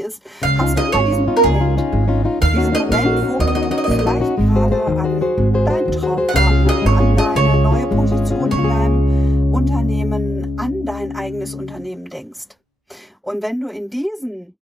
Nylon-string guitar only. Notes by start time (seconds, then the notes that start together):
0.42 C#3
0.60 C#4 D#4 F4
0.76 C#4 D#4 F4
0.93 G#3
1.11 C#4 D#4 F4
1.27 C#4 D#4 F4
1.44 C#3
1.60 C#4 D#4 F4
1.77 C#4 D#4 F4
1.92 G#3
2.08 C#4 D#4 F4
2.25 C#4 D#4 F4
2.41 D#3
2.56 C#4 D#4 F#4
2.72 C#4 D#4 F#4
2.89 A#3
3.04 C#4 D#4 F#4
3.22 C#4 D#4 F#4
3.39 D#3
3.55 C#4 D#4 F#4
3.71 C#4 D#4 F#4
3.88 A#3
4.05 C#4 D#4 F#4
4.20 C#4 D#4 F#4
4.38 G#3
4.56 F#4 G#4 C5
4.72 F#4 G#4 C5
4.87 D#3
5.04 F#4 G#4 C5
5.21 F#4 G#4 C5
5.38 G#3
5.54 F#4 G#4 C5
5.69 F#4 G#4 C5
5.85 D#3
6.03 F#4 G#4 C5
6.17 F#4 G#4 C5
6.34 C#3
6.51 C#4 F4 G#4
6.66 C#4 F4 G#4
6.82 G#3
6.99 C#4 F4 G#4
7.17 C#4 F4 G#4
7.35 C#3
7.53 C#4 F4 G#4
7.71 C#4 F4 G#4
7.91 G#3
8.11 C#4 F4 G#4
8.30 C#4 F4 G#4
8.40 C#3
8.46 G#3
8.53 C#4
8.59 F4
8.64 G#4